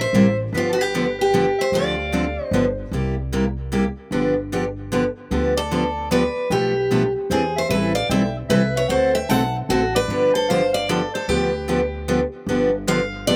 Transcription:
0.00 C5 E5
0.13 A1 C3 G3 A#3 E4 G4
0.52 G1 D3 F3 B3 D4 G4 B4
0.57 F4
0.69 F#4 A4
0.78 G4 B4
0.94 D3 F3 B3 D4 G4
1.19 G4 B4
1.34 D3 F3 B3 D4 G4
1.58 C5 E5
1.72 D2 D3 F3 C4 D4 A4 D5 F5
2.12 D3 F3 C4 D4 A4
2.44 C5 D#5
2.51 G1 D3 F3 B3 D4 G4
2.91 C2 C3 G3 A#3 E4 G4
3.32 C3 G3 A#3 E4 G4
3.72 C3 G3 A#3 E4 G4
4.11 G1 D3 F3 B3 D4 G4
4.52 D3 F3 B3 D4 G4
4.92 D3 F3 B3 D4 G4
5.31 D2 D3 F3 B3 D4 G4
5.56 A4 D5
5.71 D3 F3 B3 D4 G4
6.11 D3 F3 B3 D4 G4 B4 D5
6.50 B1 B2 F3 A3 D4 G4 A4 B4
6.91 B2 F3 A3 D4 A4
7.30 E2 E3 C4 D4 G#4 C5
7.56 C5 E5
7.68 A1 E3 G3 C4 E4 A4 B4 E5
7.94 D5 F5
8.09 B1 E3 G3 C4 E4 A4 E5 G5
8.49 C2 E3 G3 C4 E4 A4 B4 E5
8.76 C#5 E5
8.88 D2 D3 A3 C4 F#4 A4 C5 F#5
9.14 E5 G5
9.29 B1 D3 A3 C4 F#4 A4 F#5 A5
9.69 A1 D3 A3 C4 F#4 A4
9.95 B4 D5
10.08 G1 D3 F3 B3 D4 G4
10.33 A4 C5
10.49 D3 F3 B3 D4 G4 C5 F5
10.73 D5 F5
10.88 D3 F3 B3 D4 G4 A4 D5
11.13 A4 C5
11.28 D2 D3 F3 B3 D4 G4 B4
11.68 D3 F3 B3 D4 G4
12.08 D3 F3 B3 D4 G4
12.47 G1 D3 F3 B3 D4 G4
12.87 D3 F3 B3 D4 G4 F5
13.27 D3 F3 B3 D4 G4 D5

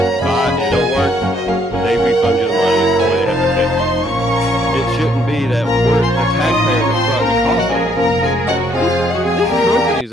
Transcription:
Already playing: C#5 A#5
0.20 F1 F2 G#3 C#4 G#4 F5 G#5 B5
0.45 F1 F2 G#3 C#4 G#4
0.58 C#5 F#5 A#5
0.71 F1 F2 G#3 C#4 G#4 B4 F5 G#5
0.96 F#1 F#2 A#3 C#4 F#4 A#4 C#5 F#5
1.21 F#1 F#2 A#3 C#4 A#4
1.34 F#4 C5 D#5
1.47 F#1 F#2 A#3 C#4 G#4 A#4 C#5 F5
1.71 F#1 F#2 A#3 C#4 A#4 C#5 F#5
1.97 F#1 F#2 A#3 C#4 A#4
2.23 F#1 F#2 A#3 C#4 A#4
2.48 F#1 F#2 F#3 E4 A#4 E5 F#5 A#5
3.00 C5 E5 G#5
3.26 F1 F2 F3 D#4 C5 F5 A5
3.78 D#5 A5 C6
4.04 A#1 A#2 F3 C#4 A#4 C#5 F5 A#5 C#6
4.13 A#2
4.21 A#2
4.29 A#2
4.37 A#2
4.45 A#2
4.52 A#2
4.60 A#2
4.69 A#2
4.76 A#2
4.84 A#2 F4
4.92 A#2
5.00 A#2
5.07 A#2
5.13 A#2 C#4
5.23 A#2
5.30 A#2
5.38 A#2 D#4
5.45 A#2
5.53 A#2
5.64 A#1 F3 A#3 C#4 F4 A#4 F5 A#5
5.90 F3 C#4
6.02 C4 C5 G#5 C6
6.15 F3 C#4 C#5 A#5 C#6
6.40 A1 F3 C4 D#4 D#5 C6 D#6
6.67 F3 C4
6.80 C#4 C#5 A#5 C#6
6.92 F3 C4 C5 A5 C6
7.19 A#1 F3 A#3 C#4 A#4 F5 A#5
7.44 F3 C#4
7.58 F#3 F#4 D#5 F#5
7.70 F3 G#3 C#4 G#4 F5 G#5
7.96 F1 F3 A#3 C#4 A#4 F5 A#5
8.21 F3 G#3 C#4 G#4 F5 G#5
8.47 F3 F#3 C#4 F#4 D#5 F#5
8.73 F2 F3 G#3 C4 F4 G#4 C5 F5
8.99 G#3 C4
9.10 F#3 F#4 D#5 F#5
9.24 G#3 C4 G#4 F5 G#5
9.48 E2 G3 A#3 C4 G4 A#4 G5 A#5
9.75 G3 C4
9.86 G#3 G#4 F5 G#5

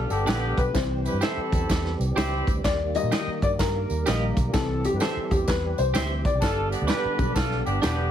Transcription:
Already playing: D3 G3 B3 G4
0.10 G1 B3 D4 G4 A4, closed hi-hat, tambourine
0.26 A#1 B3 D4 G4 B4, snare, closed hi-hat, tambourine
0.57 B1 B4, kick, closed hi-hat, tambourine
0.73 C2 E3 G3 C4 C5, kick, snare, closed hi-hat, tambourine
1.05 E4 G4 B4, closed hi-hat, tambourine
1.13 G2
1.21 C4 E4 G4 A4 C5 E5, snare, closed hi-hat, tambourine
1.37 muted fingered electric bass stroke
1.52 E2, kick, closed hi-hat, tambourine
1.69 E2, kick, snare, closed hi-hat, tambourine
1.85 snare
1.99 C2, closed hi-hat, tambourine
2.16 C#2 C4 E4 G4 C5 E5, snare, closed hi-hat, tambourine
2.47 D2, kick, closed hi-hat, tambourine
2.64 D#2 D#3 A#3 D5, kick, snare, closed hi-hat, tambourine
2.94 D#3 G3 A#3 D#5, closed hi-hat, tambourine
3.03 A#2
3.12 G4 A#4 D#5, snare, closed hi-hat, tambourine
3.27 muted fingered electric bass stroke
3.42 G2 D5, kick, closed hi-hat, tambourine
3.59 G2 A#4, kick, snare, closed hi-hat, tambourine
3.90 D#2, closed hi-hat, tambourine
4.06 A#1 D#3 G3 A#3 G4 A#4 D#5, snare, closed hi-hat, tambourine
4.36 B1, kick, closed hi-hat, tambourine
4.53 C2 E3 G3 C4 A4, kick, snare, closed hi-hat, tambourine
4.84 G4, closed hi-hat, tambourine
4.93 G2 B4
5.00 G4 A4 C5 E5, snare, closed hi-hat, tambourine
5.17 muted fingered electric bass stroke
5.31 E2 G4, kick, closed hi-hat, tambourine
5.48 E2 B4, kick, snare, closed hi-hat, tambourine
5.78 C2 C5, closed hi-hat, tambourine
5.94 D2 G4 C5 E5, snare, closed hi-hat, tambourine
6.25 D5, kick, closed hi-hat, tambourine
6.34 C2
6.41 G1 D3 B3 D4 F4 A4, kick, snare, closed hi-hat, tambourine
6.71 B3 D4 G4, closed hi-hat, tambourine
6.81 D2
6.87 D4 G4 B4, snare, closed hi-hat, tambourine
7.05 muted fingered electric bass stroke
7.18 B1 D3 G3 B3, kick, closed hi-hat, tambourine
7.35 B1 D4 F4 A4, kick, snare, closed hi-hat, tambourine
7.51 snare
7.65 G1 B3 D4 G4, closed hi-hat, tambourine
7.82 E1 B3 D4 G4 B4, snare, closed hi-hat, tambourine

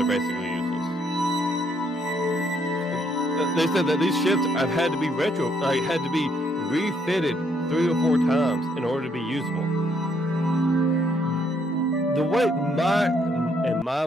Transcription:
Already playing: F3 B3 D4 E4 A4 B5
1.68 C4
2.97 G4
5.38 B3
6.30 E3
8.15 G3
8.61 A3
9.65 C4
11.49 F3
11.79 B3
11.92 D5
12.33 F5
12.87 D4
13.16 E5

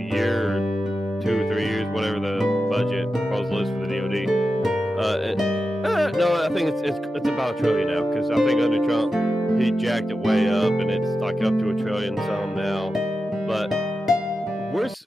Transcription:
Already playing: G3 C5
0.10 G2 G3 D4 G4 B4
0.48 G3
0.86 D4
1.24 G3 A4
1.62 D3 G4
2.01 D4
2.38 A2 B4
2.76 B2
3.13 C3 A#4
3.51 G3
3.89 C4
4.25 G3 A4
4.62 G2 A#4
5.01 G4
5.37 G3 D#5
6.12 D3 C5
6.50 D4
6.87 F4
7.25 D4 A#4
7.62 D3 A4
8.00 F4
8.37 D4 C5
8.75 F4
9.12 F3 A3 C4 G4 A4
9.49 A3
9.87 C4
10.24 A3 G4
10.62 C3 A4
11.02 G4
11.40 A3
11.80 C4
12.17 D#3 G3 G4 A#4
12.55 G3
12.95 D#5
13.32 G3
13.70 D#3 D#5
14.08 F5
14.47 G3
14.84 G4

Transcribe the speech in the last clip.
year or two or three years, whatever the budget proposal is for the DoD. Uh, uh no, I think it's it's it's about a trillion now because I think under Trump he jacked it way up and it's like up to a trillion some now. But we're